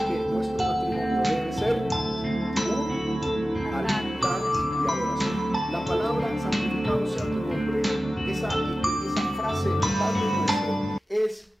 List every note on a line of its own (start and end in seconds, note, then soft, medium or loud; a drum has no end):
0.00 0.22 D2 medium
0.00 1.91 D3 medium
0.00 9.78 D3 medium
0.00 9.79 F#3 medium
0.00 9.78 A3 medium
0.00 0.91 C4 medium
0.00 9.78 C4 medium
0.00 4.51 E4 medium
0.00 0.58 A4 medium
0.00 0.61 G5 medium
0.26 0.55 D2 medium
0.59 0.88 D2 medium
0.59 1.57 A4 medium
0.59 1.95 F#5 medium
0.59 kick medium
0.59 closed hi-hat medium
0.92 1.21 D2 medium
0.92 2.23 C4 soft
1.24 1.54 D2 medium
1.24 2.89 F#4 medium
1.24 snare medium
1.24 closed hi-hat medium
1.58 1.87 C2 medium
1.58 2.56 A4 medium
1.58 kick medium
1.90 2.20 D2 loud
1.90 4.54 D3 medium
1.90 2.59 A5 medium
1.90 kick medium
1.90 closed hi-hat medium
2.24 2.53 D2 medium
2.24 3.54 C4 soft
2.56 2.86 D2 medium
2.56 3.21 A4 medium
2.56 4.27 B5 medium
2.56 snare medium
2.56 closed hi-hat medium
2.90 3.19 D2 medium
2.90 3.88 F#4 soft
3.22 3.52 D2 medium
3.22 4.20 A4 medium
3.22 kick medium
3.22 closed hi-hat medium
3.55 3.85 D2 medium
3.55 4.86 C4 soft
3.55 kick medium
3.89 4.18 D2 medium
3.89 5.53 F#4 medium
3.89 snare medium
3.89 closed hi-hat medium
4.21 4.51 C2 medium
4.21 5.19 A4 medium
4.21 4.90 D6 medium
4.54 4.84 D2 medium
4.54 7.18 D3 medium
4.54 9.78 D4 medium
4.54 kick loud
4.54 closed hi-hat medium
4.87 5.17 D2 medium
4.87 6.18 C4 medium
4.87 5.56 B5 medium
5.20 5.50 D2 medium
5.20 5.85 A4 medium
5.20 snare medium
5.20 closed hi-hat medium
5.54 5.83 D2 medium
5.54 6.52 F#4 soft
5.54 9.13 A5 medium
5.86 6.16 D2 medium
5.86 6.84 A4 medium
5.86 kick medium
5.86 closed hi-hat medium
6.19 6.49 D2 medium
6.19 7.50 C4 soft
6.52 6.82 D2 medium
6.52 8.17 F#4 medium
6.52 snare loud
6.52 closed hi-hat medium
6.85 7.15 C2 medium
6.85 7.83 A4 medium
6.85 kick medium
7.18 7.48 D2 loud
7.18 10.68 D3 medium
7.18 kick medium
7.18 closed hi-hat medium
7.51 7.80 D2 medium
7.51 8.82 C4 medium
7.84 8.13 D2 medium
7.84 8.49 A4 medium
7.84 snare loud
7.84 closed hi-hat medium
8.17 8.46 D2 medium
8.17 9.16 F#4 soft
8.17 kick medium
8.50 8.79 D2 medium
8.50 9.48 A4 medium
8.50 kick medium
8.50 closed hi-hat medium
8.83 9.12 D2 medium
8.83 9.89 C4 soft
8.83 9.86 D6 medium
8.83 kick medium
9.16 9.45 D2 medium
9.16 10.15 F#4 medium
9.16 snare loud
9.16 closed hi-hat medium
9.49 9.78 F#1 medium
9.49 9.82 A4 medium
9.82 10.11 G1 loud
9.82 10.98 G3 medium
9.82 10.98 D4 medium
9.82 10.98 A4 medium
9.82 10.98 B4 medium
9.82 10.50 B5 loud
9.82 kick loud
9.82 closed hi-hat medium
9.82 crash loud
10.15 10.44 G1 loud
10.15 10.81 F#4 medium
10.48 10.77 G1 loud
10.48 10.98 D4 medium
10.48 10.98 A5 medium
10.48 snare loud
10.48 closed hi-hat medium
10.48 tambourine medium
10.81 10.98 G1 loud